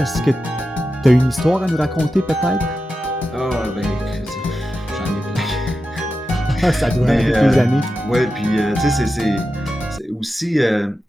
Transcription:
Already playing: upright bass F2, nylon-string guitar F3 D#4 G#4 C#5, cavaquinho F5 G#5, mandolin G5
0.00 cavaquinho C#5
0.14 upright bass A#2, nylon-string guitar A#3, cavaquinho A#4 C#5 F5 G#5, pandeiro
0.31 nylon-string guitar D#4 G#4 C#5, cavaquinho C#5 F5 G#5, pandeiro
0.44 cavaquinho A#4 C#5 F5 G#5, mandolin G5, pandeiro
0.58 upright bass A#1, nylon-string guitar D#4 G#4 C#5, cavaquinho C#5 F5 G#5, pandeiro
0.75 upright bass C#2, nylon-string guitar F3, pandeiro
0.92 cavaquinho C#5 F5 G#5, pandeiro
1.05 nylon-string guitar D#4 G#4 C#5, cavaquinho A#4 C#5 F5 G#5, mandolin F5, pandeiro
1.19 cavaquinho C#5 F5 G#5, pandeiro
1.36 upright bass D#2, nylon-string guitar D#3 C#4 G4 B4, cavaquinho D#4 G4 B4 D#5, mandolin D#5, pandeiro
1.53 cavaquinho G4 B4 D#5, pandeiro
1.67 mandolin F#5, muted cavaquinho stroke, pandeiro
1.81 upright bass D#2, nylon-string guitar C#4 G4 B4, muted cavaquinho stroke, pandeiro
1.99 upright bass D#2, nylon-string guitar D#3, mandolin F#5, pandeiro
2.15 nylon-string guitar C#4 G4 B4, cavaquinho G4 B4 D#5, pandeiro
2.28 cavaquinho D#4 G4 B4 D#5, mandolin G5, pandeiro
2.42 upright bass B1, nylon-string guitar C#4 G4 B4, cavaquinho G4 B4 D#5, pandeiro
2.60 nylon-string guitar D#3 C#4 G4 B4, upright bass D#3, cavaquinho D#4 G4 B4 D#5, pandeiro
2.76 cavaquinho G4 B4 D#5, pandeiro
2.89 cavaquinho D#4 G4 B4 D#5, mandolin G5, pandeiro
3.03 upright bass D#2, nylon-string guitar C#4 G4 B4, cavaquinho G4 B4 D#5, pandeiro
3.22 upright bass D#2, nylon-string guitar D#3, pandeiro
3.37 nylon-string guitar C#4 G4 B4, cavaquinho G4 B4 D#5, pandeiro
3.51 upright bass B1, cavaquinho D#4 G4 B4 D#5, mandolin F#5, pandeiro
3.65 upright bass A1, nylon-string guitar C4 G4 A#4, cavaquinho G4 B4 D#5, pandeiro
3.83 upright bass G#1, nylon-string guitar G#3, cavaquinho G4 C5 D#5 G#5, mandolin D#5, pandeiro
3.99 nylon-string guitar C4 G4 A#4, cavaquinho C5 D#5 G#5, pandeiro
4.13 muted cavaquinho stroke, pandeiro
4.26 upright bass G#1, mandolin C5, muted cavaquinho stroke, pandeiro
4.44 upright bass G#1, nylon-string guitar D#3 C4 G4 A#4, pandeiro
4.61 cavaquinho C5 D#5 G#5, pandeiro
4.73 cavaquinho G4 C5 D#5 G#5, pandeiro
4.88 upright bass D#2, nylon-string guitar C4 G4 A#4, cavaquinho C5 D#5 G#5, mandolin C#5, pandeiro
5.05 upright bass G#2, nylon-string guitar G#3, cavaquinho G4 C5 D#5 G#5, mandolin D#5, pandeiro
5.22 nylon-string guitar C4 G4 A#4, cavaquinho C5 D#5 G#5, pandeiro
5.35 cavaquinho G4 C5 D#5 G#5, mandolin A#5, pandeiro
5.49 upright bass G#1, nylon-string guitar C4 G4 A#4, cavaquinho C5 D#5 G#5, pandeiro
5.67 upright bass D#2, nylon-string guitar D#3, pandeiro
5.84 cavaquinho C5 D#5 G#5, pandeiro
5.96 nylon-string guitar C4 G4 A#4, cavaquinho G4 C5 D#5 G#5, mandolin G#5, pandeiro
6.11 cavaquinho C5 D#5 G#5, pandeiro
6.29 upright bass G#1, nylon-string guitar G#2 F#3 C4 D#4, cavaquinho F#4 G#4 C5 F#5, mandolin F#5, pandeiro
6.45 nylon-string guitar F#3 C4 D#4, cavaquinho G#4 C5 F#5, pandeiro
6.58 muted cavaquinho stroke, pandeiro
6.72 upright bass G#1, mandolin D#5, muted cavaquinho stroke, pandeiro
6.90 upright bass G#1, nylon-string guitar D#3 F#3 C4 D#4, pandeiro
7.07 cavaquinho G#4 C5 F#5, pandeiro
7.20 cavaquinho F#4 G#4 C5 F#5, pandeiro
7.34 upright bass D#2, nylon-string guitar F#3 C4 D#4, cavaquinho G#4 C5 F#5, mandolin F5, pandeiro
7.52 nylon-string guitar G#2, upright bass G#2, cavaquinho F#4 G#4 C5 F#5, mandolin F#5, pandeiro
7.69 nylon-string guitar F#3 C4 D#4, cavaquinho G#4 C5 F#5, pandeiro
7.82 cavaquinho F#4 G#4 C5 F#5, mandolin A#5, pandeiro
7.96 upright bass G#1, nylon-string guitar F#3 C4 D#4, cavaquinho G#4 C5 F#5, pandeiro
8.14 upright bass C2, nylon-string guitar D#3, mandolin G#5, pandeiro
8.30 cavaquinho G#4 C5 F#5, pandeiro
8.44 nylon-string guitar F#3 C4 D#4, cavaquinho F#4 G#4 C5 F#5, pandeiro
8.58 cavaquinho G#4 C5 F#5, pandeiro
8.75 upright bass C#2, nylon-string guitar C#3 F3 C4 D#4, cavaquinho F4 C5 C#5 F5, mandolin G5, pandeiro
8.92 cavaquinho C5 C#5 F5, pandeiro
9.05 muted cavaquinho stroke, pandeiro
9.19 upright bass C#2, nylon-string guitar F3 C4 D#4, mandolin F5, muted cavaquinho stroke, pandeiro
9.37 upright bass C#2, nylon-string guitar G#2, pandeiro
9.53 nylon-string guitar F3 C4 D#4, cavaquinho C5 C#5 F5, pandeiro
9.66 cavaquinho F4 C5 C#5 F5, mandolin C#5, pandeiro
9.80 upright bass G#1, cavaquinho C5 C#5 F5, pandeiro

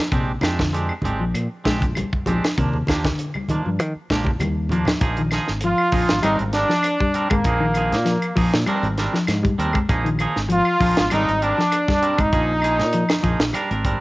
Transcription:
0.12 fingered electric bass A#1, clean electric guitar C3 G#3 C4 D4 G4, kick, closed hi-hat
0.41 fingered electric bass F2, clean electric guitar G#3 C4 D4 G4, snare, closed hi-hat, high conga, claves
0.59 clean electric guitar D3, kick, snare
0.73 clean electric guitar G#3 C4 D4 G4, closed hi-hat
0.89 claves
1.02 fingered electric bass G#1, clean electric guitar G#3 C4 D4 G4, closed hi-hat, high conga, low conga
1.20 fingered electric bass A#1, clean electric guitar F3
1.34 fingered electric bass A#2, closed hi-hat, claves
1.64 fingered electric bass A#1, clean electric guitar G#3 C4 D4 G4, kick, snare, closed hi-hat
1.80 kick, closed hi-hat, high conga
1.95 clean electric guitar G3, closed hi-hat, high conga, claves
2.13 muted fingered electric bass stroke, kick
2.26 fingered electric bass A#1, clean electric guitar F3 G#3 C4 D4 G4, closed hi-hat, high conga, low conga
2.44 muted fingered electric bass stroke, snare, closed hi-hat, claves
2.58 fingered electric bass D#2, clean electric guitar C3 F3 A#3 D4, muted clean electric guitar stroke, kick, closed hi-hat
2.73 high conga
2.87 fingered electric bass D#2, clean electric guitar F3 A#3 D4 G4, kick, snare, closed hi-hat, high conga, claves
3.04 clean electric guitar D3, kick, snare
3.19 closed hi-hat
3.34 clean electric guitar G3, high conga, claves
3.49 fingered electric bass D#3, clean electric guitar F3 A#3 D4, closed hi-hat, high conga, low conga
3.66 fingered electric bass G2, clean electric guitar F3
3.79 fingered electric bass D#3, closed hi-hat, claves
3.95 muted fingered electric bass stroke
4.10 fingered electric bass A#1, clean electric guitar F3 G#3 A#3 D4 G4, kick, snare, closed hi-hat
4.25 kick, high conga
4.39 fingered electric bass D#2, clean electric guitar G3, closed hi-hat, high conga, claves
4.69 clean electric guitar F3 A#3 D4, muted clean electric guitar stroke, closed hi-hat, low conga
4.85 snare, closed hi-hat, low conga, claves
5.01 fingered electric bass A#1, clean electric guitar F3 A#3 D#4 G#4, kick, closed hi-hat
5.17 clean electric guitar D#3, closed hi-hat
5.31 clean electric guitar F3 D#4 G#4, snare, closed hi-hat, claves
5.48 fingered electric bass G#1, snare
5.61 clean electric guitar F3, closed hi-hat
5.65 trombone F4, trumpet F4
5.78 claves
5.92 fingered electric bass A#1, clean electric guitar F3 A#3 D#4 G#4, kick, open hi-hat
6.09 fingered electric bass G#1, snare, closed hi-hat
6.23 fingered electric bass G#1, clean electric guitar G3 C4 D4 A#4, trombone D#4, trumpet D#4, closed hi-hat, claves
6.39 fingered electric bass G#1, closed hi-hat
6.53 clean electric guitar G3 D4 A#4, trombone D4, trumpet D4, snare, closed hi-hat
6.69 clean electric guitar F3, snare
6.83 closed hi-hat, claves
7.00 clean electric guitar G3, kick
7.14 clean electric guitar G3 C4 D4 A#4, closed hi-hat
7.30 fingered electric bass G#1, clean electric guitar G#3, trombone A#3, trumpet A#3, kick, closed hi-hat, claves
7.44 fingered electric bass A#1, clean electric guitar F3 A#3 D#4 G#4, kick, closed hi-hat
7.60 clean electric guitar D#3
7.74 clean electric guitar F3 A#3 D#4 G#4, closed hi-hat, claves
7.92 fingered electric bass A#2, snare, closed hi-hat
8.05 clean electric guitar F3, snare, closed hi-hat
8.22 closed hi-hat, claves
8.36 fingered electric bass A#1, clean electric guitar F3 A#3 D#4 G#4, kick, open hi-hat
8.54 fingered electric bass A#2, snare
8.66 clean electric guitar G3 C4 D4 A#4, muted fingered electric bass stroke, closed hi-hat, claves
8.83 fingered electric bass G#1, closed hi-hat
8.98 clean electric guitar G3 C4 D4 A#4, snare, closed hi-hat
9.13 clean electric guitar F3, snare
9.27 fingered electric bass G#2, snare, closed hi-hat, claves
9.43 clean electric guitar G3, kick, closed hi-hat
9.58 fingered electric bass D#2, clean electric guitar G3 C4 D4 A#4, closed hi-hat
9.73 clean electric guitar G#3, kick, closed hi-hat, claves
9.89 fingered electric bass A#1, clean electric guitar F3 A#3 D#4 G#4, kick, closed hi-hat
10.05 clean electric guitar D#3, closed hi-hat
10.19 clean electric guitar F3 A#3 D#4 G#4, closed hi-hat, claves
10.36 fingered electric bass G#1, snare
10.49 clean electric guitar F3, trombone F4, closed hi-hat
10.54 trumpet F4
10.65 claves
10.80 fingered electric bass A#1, clean electric guitar F3 A#3 D#4 G#4, kick, open hi-hat
10.97 fingered electric bass G#1, snare, closed hi-hat
11.10 fingered electric bass G#1, clean electric guitar G3 C4 D4 A#4, trumpet D#4, trombone D#4, closed hi-hat, claves
11.29 fingered electric bass G#1, closed hi-hat
11.42 clean electric guitar G3 C4 D4 A#4, trombone D4, trumpet D4, closed hi-hat
11.58 clean electric guitar F3, snare
11.72 closed hi-hat, claves
11.88 clean electric guitar G3, kick, snare
12.02 clean electric guitar G3 C4 D4 A#4, closed hi-hat
12.18 fingered electric bass G#1, clean electric guitar G#3, trombone D#4, trumpet D#4, kick, closed hi-hat, claves
12.33 fingered electric bass A#1, clean electric guitar F3 A#3 D#4 G#4, kick, closed hi-hat
12.62 clean electric guitar F3 A#3 D#4 G#4, closed hi-hat, claves
12.79 fingered electric bass A#2, snare, closed hi-hat
12.93 clean electric guitar F3, closed hi-hat
13.09 snare, closed hi-hat, claves
13.23 fingered electric bass A#1, clean electric guitar F3 A#3 D#4 G#4, kick, closed hi-hat
13.39 fingered electric bass A#1, snare
13.54 clean electric guitar G3 D4 A#4, muted clean electric guitar stroke, closed hi-hat, claves
13.71 fingered electric bass G#1, clean electric guitar C4 D4 A#4, closed hi-hat
13.85 clean electric guitar G3 C4 D4 A#4, kick, closed hi-hat

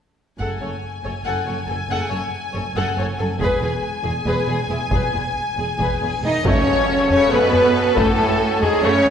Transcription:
0.39 double bass section F#1, cello section F#2, french horn section A3 G#4, viola section A4, violin section F#5 G#5, taiko
0.60 double bass section F#1, cello section F#2, viola section A4, violin section C#5
1.03 double bass section F#1, cello section F#2, viola section A4, violin section C#5, taiko
1.24 double bass section F#1, cello section F#2, viola section A4, violin section F#5
1.45 double bass section F#1, cello section F#2, viola section A4, violin section C#5
1.67 double bass section F#1, cello section F#2, violin section A4, viola section A4
1.89 double bass section F#1, cello section F#2, french horn section A3 G#4, viola section A4, violin section F#5
2.10 double bass section F#1, cello section F#2, viola section A4, violin section C#5
2.54 double bass section F#1, cello section F#2, viola section A4, violin section C#5
2.76 double bass section F#1, cello section F#2, viola section A4, violin section F#5
2.97 double bass section F#1, cello section F#2, viola section A4, violin section C#5
3.18 double bass section F#1, cello section F#2, viola section A4, violin section A4
3.39 double bass section E1, cello section E2, french horn section B3 G#4, viola section G#4, violin section B4 G#5, taiko
3.61 double bass section E1, cello section E2, viola section G#4, violin section G#4
4.04 double bass section E1, cello section E2, violin section G#4, viola section G#4
4.26 double bass section E1, cello section E2, viola section G#4, violin section B4
4.47 double bass section E1, cello section E2, viola section G#4, violin section G#4
4.69 double bass section E1, cello section E2, violin section E4, viola section G#4
4.91 double bass section E1, cello section E2, french horn section B3 G#4, viola section G#4, violin section B4, taiko, reverse cymbal
5.13 double bass section E1, cello section E2, viola section G#4, violin section G#4
5.57 double bass section E1, cello section E2, viola section G#4, violin section G#4
5.78 double bass section E1, cello section E2, viola section G#4, violin section B4, taiko
6.01 double bass section E1, cello section E2, viola section G#4, violin section G#4
6.21 double bass section E1, cello section E2 D#4, trombone section D#3, viola section G#4, flute D#5, french horn section D#5
6.25 violin section E4 D#5
6.44 double bass section F#2, timpani F#2, trombone section C#3, viola section A3 A4, cello section C#4, string section C#4 F#4 A4 G#5, flute C#5, french horn section C#5, violin section C#5, taiko, sub drop
6.66 double bass section F#2, viola section G#3
7.08 trombone section C#3, cello section C#4, flute C#5, french horn section C#5, violin section C#5, taiko low-mid
7.30 double bass section F#2, trombone section B2, viola section A3, cello section B3, violin section B4, french horn section B4, flute B4
7.52 double bass section F#2, viola section G#3, taiko low-mid
7.94 double bass section F#2, trombone section A2, cello section A3, viola section A3, violin section A4, flute A4, french horn section A4, taiko
8.18 double bass section F#2, viola section G#3
8.59 trombone section G#2, cello section G#3, french horn section G#4, violin section G#4, flute G#4, taiko low-mid
8.82 double bass section F#2, trombone section C#3, viola section A3, cello section C#4, french horn section C#5, flute C#5, violin section C#5
9.04 double bass section F#2, viola section G#3, taiko low-mid

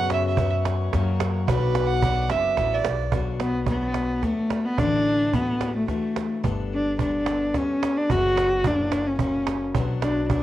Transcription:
Already playing: steel-string acoustic guitar F#2 C#3 F#3 B3 C#4 F#4, upright bass F#2, string section B4 C#5 F#5 C#6, fiddle F#5
0.10 fiddle E5, cajon slap
0.27 fiddle E5
0.37 steel-string acoustic guitar F#3 B3 C#4, cajon bass
0.42 steel-string acoustic guitar F#4
0.65 cajon slap
0.93 upright bass F#2, steel-string acoustic guitar F#3 A#3 C#4 F#4, string section A#4, cajon bass, cajon slap
1.20 cajon slap
1.47 upright bass B1, steel-string acoustic guitar B2 F#3 B3 D4 F#4, fiddle B4, string section B4 D5 D6, cajon bass
1.75 cajon slap
1.87 fiddle F#5
2.02 steel-string acoustic guitar F#3 B3 D4 F#4, cajon bass
2.30 upright bass F#1, fiddle E5, cajon slap
2.57 upright bass A1, steel-string acoustic guitar F#3 B3 D4 F#4, cajon bass, cajon slap
2.70 fiddle D5, cajon slap
2.85 upright bass B1, cajon slap
3.12 upright bass B1, steel-string acoustic guitar B2 F#3 B3 D4 F#4, cajon bass
3.40 cello B3, cajon slap
3.66 steel-string acoustic guitar F#3 B3, cello B3, cajon bass
3.71 steel-string acoustic guitar D4 F#4
3.94 cajon slap
4.23 steel-string acoustic guitar F#3 B3 D4 F#4, cello A3, cajon bass, cajon slap
4.50 steel-string acoustic guitar D4 F#4, cajon slap
4.55 steel-string acoustic guitar B3
4.65 cello B3
4.78 upright bass A1, steel-string acoustic guitar A2 D3 E3 A3, cello D4, cajon bass
4.82 steel-string acoustic guitar D4 F#4
5.33 steel-string acoustic guitar E3 A3 D4 F#4, cello B3, cajon bass
5.61 steel-string acoustic guitar E3 A3 D4 F#4, cajon slap
5.76 cello A3
5.88 steel-string acoustic guitar E3 A3 D4 F#4, cello A3, cajon bass, cajon slap
6.16 cajon slap
6.44 upright bass G1, steel-string acoustic guitar G3 B3 D4 A4, cajon bass
6.74 cello D4
6.99 steel-string acoustic guitar G3 B3 D4 A4, cello D4, cajon bass
7.26 steel-string acoustic guitar B3 D4 A4, cajon slap
7.54 steel-string acoustic guitar G3 B3 A4, cello C#4, cajon bass, cajon slap
7.83 cajon slap
7.97 cello D4
8.10 upright bass F#1, steel-string acoustic guitar F#2 C#3 F#3 B3 C#4 F#4, cello F#4, cajon bass
8.24 cajon slap
8.37 cajon slap
8.64 upright bass F#1, steel-string acoustic guitar F#3 A#3, cello D4, cajon bass
8.68 steel-string acoustic guitar F#4
8.92 cajon slap
9.07 cello C#4
9.19 steel-string acoustic guitar F#3 A#3 C#4, cello C#4, cajon bass
9.24 steel-string acoustic guitar F#4
9.47 cajon slap
9.75 upright bass B1, steel-string acoustic guitar B2 F#3 B3 D4 F#4, cajon bass
10.02 cello D4, cajon slap
10.30 steel-string acoustic guitar F#3 B3 D4 F#4, cello D4, cajon bass

